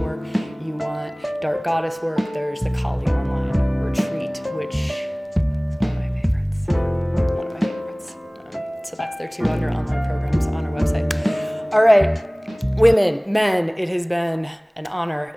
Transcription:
Already playing: upright piano D3 A3 E4 F4 B4
0.34 snare, closed hi-hat
0.80 upright piano E5, closed hi-hat, shaker
1.24 upright piano D5, closed hi-hat
1.54 upright piano C5
1.68 upright piano B4, shaker
2.16 upright piano A4, snare, closed hi-hat
2.60 fingered electric bass B1, shaker
3.06 fingered electric bass C2, upright piano C3 G3 D4 B4, kick, closed hi-hat
3.10 upright piano E4 B4
3.49 upright piano C3 G3 D4
3.53 fingered electric bass C2, upright piano E4 D5, kick, shaker
3.98 upright piano D5, snare, closed hi-hat
4.44 upright piano C5, closed hi-hat, shaker
4.74 fingered electric bass D2
4.89 upright piano D5, closed hi-hat
5.32 shaker
5.36 fingered electric bass D2, kick
5.80 fingered electric bass B1, snare, closed hi-hat
6.24 fingered electric bass G1, kick, shaker
6.68 fingered electric bass F1, upright piano F3 C4 E4 G4, kick, closed hi-hat
6.73 upright piano A4 B4
7.14 upright piano F3 C4 E4 G4 C5, shaker
7.18 upright piano A4 C5, kick
7.61 upright piano C5, snare, closed hi-hat
8.08 closed hi-hat, shaker
8.52 upright piano E5, closed hi-hat
8.95 shaker
8.99 upright piano G5
9.40 upright piano A#2 A#3 D4
9.44 fingered electric bass A#1, upright piano G4 G#4 C5 G5, snare, closed hi-hat
9.87 fingered electric bass C2, shaker
9.91 upright piano F5
10.30 fingered electric bass D#2, upright piano D#3 A#3 D4, kick, closed hi-hat
10.35 upright piano F4 G4
10.76 upright piano D3 D#3 A#3, closed hi-hat, shaker
10.81 fingered electric bass D#2, upright piano F4 A4 D5, kick
11.21 upright piano D5, closed hi-hat
11.25 upright piano D#5, snare
11.71 closed hi-hat, shaker
12.01 fingered electric bass D#2
12.16 closed hi-hat
12.48 snare
12.58 fingered electric bass C2, shaker

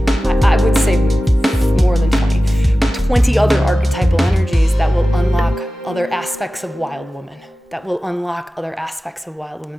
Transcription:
Already playing: detuned saw bass G#1, analog synth pad G3 C4 A#4, tine electric piano C4 D#4 G4 A#4
0.08 snare, closed hi-hat
0.24 detuned saw bass D#1, tine electric piano C4 D#4 G4 C5, closed hi-hat
0.40 detuned saw bass G#1, tine electric piano C4 D#4 G4 C5, kick, closed hi-hat
0.59 closed hi-hat
0.76 snare, closed hi-hat
0.93 closed hi-hat
1.10 closed hi-hat
1.27 kick, closed hi-hat
1.44 snare, closed hi-hat
1.53 kick
1.61 detuned saw bass G#1, tine electric piano C4 D#4 G4 A#4, closed hi-hat
1.79 detuned saw bass G#1, kick, closed hi-hat
1.96 closed hi-hat
2.13 snare, closed hi-hat
2.30 closed hi-hat
2.47 closed hi-hat
2.56 detuned saw bass G#1
2.64 kick, closed hi-hat
2.82 snare, closed hi-hat
2.99 detuned saw bass D#1, closed hi-hat
3.16 detuned saw bass C#2, analog synth pad F3 D#4 C5, kick, closed hi-hat
3.33 closed hi-hat
3.50 snare, closed hi-hat
3.67 closed hi-hat
3.85 closed hi-hat
4.02 detuned saw bass F2, kick, closed hi-hat
4.11 detuned saw bass F2
4.19 snare, closed hi-hat
4.28 kick
4.36 closed hi-hat
4.53 detuned saw bass G#1, analog synth pad A#3 G4 C5, kick, crash
5.39 cross-stick

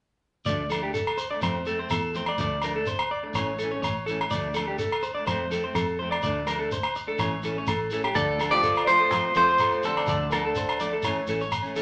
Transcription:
0.45 fingered electric bass D2, clean electric guitar F3 A3 D4 D5, shekere
0.70 clean electric guitar F3 A3 D4 A4, low agogo, shekere
0.82 clean electric guitar A3 D4 G4
0.94 clean electric guitar A4, shekere
1.07 low agogo
1.17 clean electric guitar C5, shekere
1.31 clean electric guitar A3 D4 D5
1.41 fingered electric bass F2, clean electric guitar F3 A3 C4 C5, low agogo, shekere
1.65 clean electric guitar A3 C4 A4, muted clean electric guitar stroke, shekere
1.78 clean electric guitar A3 C4 C5
1.90 fingered electric bass E2, clean electric guitar A4, low agogo, shekere
2.13 clean electric guitar F3 A3 C4 C5, shekere
2.26 clean electric guitar D5, low agogo
2.38 fingered electric bass D2, clean electric guitar F3 A3 D4 D5, shekere
2.62 clean electric guitar F3 A3 A#4, low agogo, shekere
2.66 clean electric guitar D4
2.76 clean electric guitar A3 D4 A4
2.86 clean electric guitar C5, shekere
2.99 low agogo
3.11 clean electric guitar D5
3.23 clean electric guitar A3 D4, muted clean electric guitar stroke
3.33 fingered electric bass A1, clean electric guitar E3 A3 C#4 C#5, low agogo, shekere
3.59 clean electric guitar E3 A3 A4, shekere
3.64 clean electric guitar C#4
3.71 clean electric guitar C#4 C#5
3.76 clean electric guitar A3
3.82 fingered electric bass A1, clean electric guitar C#5, low agogo, shekere
4.06 clean electric guitar E3 A3 A4, shekere
4.11 clean electric guitar C#4
4.21 low agogo
4.31 fingered electric bass D2, clean electric guitar F3 A3 D4 D5, shekere
4.54 clean electric guitar F3 A3 A4, low agogo, shekere
4.59 clean electric guitar D4
4.68 clean electric guitar A3 D4 G4
4.78 clean electric guitar A4, shekere
4.92 low agogo
5.02 clean electric guitar C5, shekere
5.15 clean electric guitar D4 D5
5.19 clean electric guitar A3
5.27 fingered electric bass F2, clean electric guitar F3 A3 C4 C5, low agogo, shekere
5.50 clean electric guitar F3 A3 C4 A4, shekere
5.64 clean electric guitar A3 C4 C5
5.75 fingered electric bass F2, clean electric guitar A4, low agogo, shekere
5.99 clean electric guitar F3 A3 C5
6.03 clean electric guitar C4
6.11 clean electric guitar D5, low agogo
6.22 fingered electric bass D2, clean electric guitar A3 D4 D5, muted clean electric guitar stroke, shekere
6.47 clean electric guitar F3 A3 D4 A#4, low agogo, shekere
6.59 clean electric guitar A3 D4 A4
6.71 clean electric guitar C5, shekere
6.83 low agogo
6.95 muted clean electric guitar stroke, shekere
7.07 clean electric guitar A3 D4 A4
7.18 fingered electric bass A1, clean electric guitar E3 A3 C#4 C#5, low agogo, shekere
7.43 clean electric guitar E3 A3 C#4 A4, shekere
7.55 clean electric guitar A3 C#4 C#5
7.67 fingered electric bass A1, clean electric guitar A4, low agogo, shekere
7.90 clean electric guitar E3 A3 C#4 A4, shekere
8.04 clean electric guitar G4, low agogo
8.14 fingered electric bass D2, tenor saxophone D3, clean electric guitar F3 A3 D4 A4 D5, shekere
8.39 clean electric guitar F3 A3 D4 A4, low agogo, shekere
8.51 tenor saxophone F3, clean electric guitar A3 D4 G4 D5
8.63 clean electric guitar A4, shekere
8.75 low agogo, shekere
8.87 clean electric guitar F3 A3 D4 C5, tenor saxophone F3, shekere
9.00 clean electric guitar A4
9.10 fingered electric bass F2, clean electric guitar F3 A3 C4 C5, low agogo, shekere
9.35 fingered electric bass F2, tenor saxophone F3, clean electric guitar A3 C4 A4 C5, shekere
9.48 clean electric guitar C5, shekere
9.58 clean electric guitar A4, low agogo, shekere
9.71 clean electric guitar C4, shekere
9.76 clean electric guitar A3
9.83 tenor saxophone D3, clean electric guitar F3 A3 A4 C5, shekere
9.87 clean electric guitar C4
9.97 clean electric guitar D5, low agogo
10.07 fingered electric bass D2, clean electric guitar F3 A3 D4 D5, shekere
10.31 tenor saxophone D3, clean electric guitar F3 A3 D4 A4 A#4, low agogo, shekere
10.44 clean electric guitar A3 D4 A4
10.55 clean electric guitar C5, shekere
10.68 low agogo, shekere
10.80 clean electric guitar F3 A3 D4 D5, shekere
10.93 clean electric guitar A4
11.02 fingered electric bass A1, clean electric guitar E3 A3 C#4 C#5, low agogo, shekere
11.27 fingered electric bass A1, clean electric guitar E3 A3 C#4 A4, shekere
11.40 clean electric guitar C#5, shekere
11.52 low agogo, shekere
11.62 clean electric guitar A3 C#4, shekere
11.76 clean electric guitar E3 A3 C#4 A4, shekere

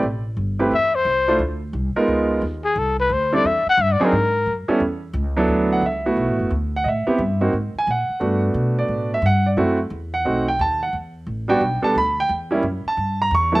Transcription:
0.03 upright bass A1
0.37 upright bass G1
0.59 grand piano A3 C4 E4 G4 B4
0.71 upright bass E2, trumpet E5
0.95 trumpet C5
1.05 upright bass C2
1.28 grand piano A3 D4 E4 F4 C5
1.39 upright bass D2
1.73 upright bass C2
1.95 grand piano G#3 B3 D#4 F4 A#4, muted upright bass stroke
2.08 upright bass C#2
2.42 upright bass D#2
2.65 trumpet G#4
2.76 upright bass C2, trumpet A4
3.00 trumpet B4
3.10 upright bass D2, trumpet C5
3.32 grand piano G3 C4 D4 E4 A4, trumpet D5
3.44 upright bass E2, trumpet E5
3.66 trumpet F#5, muted upright bass stroke
3.77 upright bass G2
3.82 trumpet E5
3.93 trumpet D5
4.00 grand piano F#3 C4 D4 D#4 G#4, muted upright bass stroke
4.05 trumpet A#4
4.12 upright bass G#2
4.46 upright bass F#2
4.68 grand piano G3 B3 C#4 E4 A4, muted upright bass stroke
4.80 upright bass E2
5.13 upright bass C#2
5.37 grand piano F#3 B3 D4 E4 A4
5.48 upright bass D2
5.72 grand piano F#5
5.82 upright bass C#2
5.86 grand piano E5
6.06 grand piano A3 B3 E4 F#4
6.17 upright bass B1
6.28 upright bass A1
6.39 upright bass F#1
6.51 upright bass D2
6.76 grand piano F#5
6.84 upright bass A2, grand piano D#5
6.88 grand piano E5
7.07 grand piano B3 C4 E4 G4, muted upright bass stroke
7.18 upright bass G2
7.41 grand piano A#3 C4 D#4 F#4
7.53 upright bass G#2
7.75 grand piano G#5, muted upright bass stroke
7.87 upright bass A#2, grand piano F#5
8.09 muted upright bass stroke
8.20 upright bass G2, grand piano A3 B3 D4 F#4
8.54 upright bass B2
8.79 grand piano D5
8.88 upright bass A2
9.14 grand piano E5
9.22 upright bass G2, grand piano F#5
9.46 grand piano D5
9.57 upright bass F#2, grand piano A3 C4 E4 F#4
9.90 upright bass E2
10.14 grand piano F#5
10.25 upright bass B1, grand piano A3 C4 D#4 F#4
10.48 grand piano G5
10.59 upright bass D#2, grand piano A5
10.83 grand piano F#5
10.93 upright bass E2
11.27 upright bass A1
11.48 grand piano G3 B3 D4 F#4 G5
11.61 upright bass B1
11.82 grand piano G3 B3 D4 A4 A5, muted upright bass stroke
11.95 upright bass D2, grand piano B5
12.20 grand piano G5
12.29 upright bass E2
12.51 grand piano G3 A#3 C#4 E4
12.63 upright bass F#2
12.85 grand piano A5, muted upright bass stroke
12.97 upright bass G2
13.22 grand piano A#5
13.31 upright bass E2, grand piano C#6
13.52 grand piano F#3 A3 B3 E4 A5

